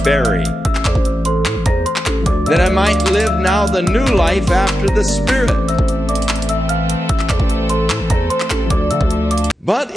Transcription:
Already playing: A1 E3 A3 C4 A4 C5 E5
0.05 E5 E6, closed hi-hat
0.25 F5 F6, closed hi-hat
0.45 closed hi-hat
0.65 A1 E5 E6, kick, closed hi-hat
0.75 clap
0.85 E2 C5 D5 D6, kick, clap, closed hi-hat
0.95 A1, kick
1.05 closed hi-hat
1.25 A4 C5 C6, closed hi-hat
1.46 A2, clap, closed hi-hat
1.56 A1
1.66 E2 C5 A#5 A#6, kick, closed hi-hat
1.86 C5 C6, closed hi-hat
1.96 clap
2.06 A1 A4, clap, closed hi-hat
2.21 F3 A3
2.26 D2 D4 A4 D5 D6, kick, closed hi-hat
2.30 D5
2.46 D3 E5 E6, closed hi-hat
2.56 D2, kick
2.66 closed hi-hat
2.86 D5 F5 D6, closed hi-hat
2.93 closed hi-hat
3.00 closed hi-hat
3.07 clap, closed hi-hat
3.13 closed hi-hat
3.20 closed hi-hat
3.27 E5 E6, closed hi-hat
3.47 F5 F6, closed hi-hat
3.67 closed hi-hat
3.83 G3 A#3 E6
3.87 G1 D4 A#4 E5, kick, closed hi-hat
3.93 D5
4.07 G1 D5 D6, kick, clap, closed hi-hat
4.17 D2, kick
4.27 closed hi-hat
4.38 A1
4.47 G1 A#4 C5 C6, kick, open hi-hat
4.68 clap, closed hi-hat
4.87 G1 C5 A#5 A#6, kick, closed hi-hat
5.05 G3 A#3 D4 A#4 D5, closed hi-hat
5.10 D5
5.28 G1 A#4 A#5 A#6, clap, open hi-hat
5.44 E3 A3
5.48 A1 E3 A3 C4 A4 D5 D6, kick, closed hi-hat
5.53 C5
5.68 E5 E6, closed hi-hat
5.79 A1, kick
5.88 closed hi-hat
6.09 D5 E5 D6, closed hi-hat
6.15 closed hi-hat
6.22 closed hi-hat
6.29 clap, closed hi-hat
6.36 closed hi-hat
6.42 closed hi-hat
6.49 E5 E6, closed hi-hat
6.69 F5 F6, closed hi-hat
6.90 closed hi-hat
7.09 A1 E5 E6, kick, closed hi-hat
7.19 clap
7.29 E2 C5 D5 D6, kick, clap, closed hi-hat
7.40 A1, kick
7.49 closed hi-hat
7.69 A4 C5 C6, closed hi-hat
7.90 A2, clap, closed hi-hat
8.00 A1
8.10 E2 C5 A#5 A#6, kick, closed hi-hat
8.30 C5 C6, closed hi-hat
8.40 clap
8.50 A1 A4, clap, closed hi-hat
8.65 F3 A3
8.70 D2 F3 D4 A4 D5 D6, kick, closed hi-hat
8.75 D5
8.91 D3 E5 E6, closed hi-hat
9.01 D2, kick
9.11 closed hi-hat
9.31 D5 F5 D6, closed hi-hat
9.38 closed hi-hat
9.44 closed hi-hat

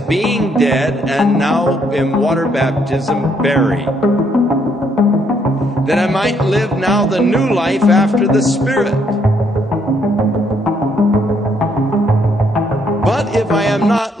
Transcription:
0.08 C#3
0.24 G#3
0.40 E3
0.56 B3
0.71 C#3
0.87 C#3
1.03 C#3
1.19 G#3
1.35 E3
1.51 B3
1.66 C#3
1.82 C#3
1.98 C#3
2.14 G#3
2.29 E3
2.45 B3
2.61 C#3
2.77 C#3
2.93 C#3
3.08 G#3
3.24 E3
3.40 B3
3.56 C#3
3.71 C#3
3.87 C#3
4.03 G#3
4.19 E3
4.34 B3
4.50 C#3
4.66 C#3
4.82 C#3
4.98 G#3
5.13 E3
5.29 B3
5.45 C#3
5.61 C#3
5.77 C#3
5.92 G#3
6.08 E3
6.24 B3
6.40 C#3
6.55 C#3
6.71 C#3
6.87 G#3
7.03 E3
7.19 B3
7.35 C#3
7.50 C#3
7.66 C#3
7.82 G#3
7.98 E3
8.13 B3
8.29 C#3
8.45 C#3
8.61 C#3
8.77 G#3
8.92 C#3
9.08 G#3
9.24 A2
9.40 A2
9.56 A2
9.72 E3
9.87 C#3
10.03 G#3
10.19 A2
10.35 A2
10.51 A2
10.66 E3
10.82 C#3
10.98 G#3
11.14 A2
11.29 A2
11.45 A2
11.61 E3
11.77 C#3
11.92 G#3
12.08 A2
12.24 A2
12.40 A2
12.55 E3
12.71 C#3
12.87 G#3
13.03 A2
13.19 A2
13.35 A2
13.50 E3
13.66 C#3
13.82 G#3

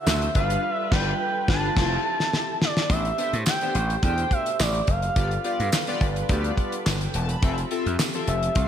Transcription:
Already playing: D3 A3 C4 E4 F#4 E5
0.06 D2 A3 D4 F#4 C5, snare, clap, tambourine
0.22 closed hi-hat
0.34 G1 G3 D4 F4 A4 B4 F5, kick, closed hi-hat
0.50 closed hi-hat
0.74 E5
0.91 G1 G3 D4 F4 B4 G5, kick, snare, crash
1.48 G1 G3 D4 F4 B4 A5, kick, snare
1.76 F1 F3 A3 C4 E4 F4 G4 C5, kick, snare, crash
2.20 snare
2.33 snare
2.62 D5, snare
2.77 snare
2.90 A1 A3 B3 D4 G4 C5 E5, kick, closed hi-hat
3.05 closed hi-hat
3.18 B3 D4 G4 C5 E5, closed hi-hat
3.33 A2, closed hi-hat
3.46 G5, snare, clap, tambourine
3.61 B3 D4 G4 C5, closed hi-hat
3.75 A1, closed hi-hat
3.90 closed hi-hat
4.03 E2 B2 D4 G4 C5 G5, kick, closed hi-hat
4.18 closed hi-hat
4.31 E5, kick, closed hi-hat
4.46 closed hi-hat
4.59 A1 D5, snare, clap, tambourine
4.74 closed hi-hat
4.87 F#1 F5, kick, closed hi-hat
5.02 closed hi-hat
5.16 G1 G3 B3 D4 F4 G4 A4 B4 D5, kick, closed hi-hat
5.31 closed hi-hat
5.44 B3 F4 G4 D5, closed hi-hat
5.60 G2, closed hi-hat
5.72 snare, clap, tambourine
5.87 B3 F4 G4 D5, closed hi-hat
6.01 G1, kick, closed hi-hat
6.16 closed hi-hat
6.29 D2 B3 F4 G4 D5, kick, closed hi-hat
6.44 closed hi-hat
6.57 kick, closed hi-hat
6.72 closed hi-hat
6.86 G1, snare, clap, tambourine
7.01 G5, closed hi-hat
7.14 E1 A5, closed hi-hat
7.29 B5, closed hi-hat
7.42 F1 F3 C4 F4 G4 A4 E5, kick, closed hi-hat
7.58 closed hi-hat
7.71 C4 F4 A4 E5, closed hi-hat
7.86 F2, closed hi-hat
7.99 snare, clap, tambourine
8.13 C4 F4 A4 E5, closed hi-hat
8.27 F1 E5, closed hi-hat
8.43 closed hi-hat
8.55 C2 C4 F4 A4 F5, kick, closed hi-hat

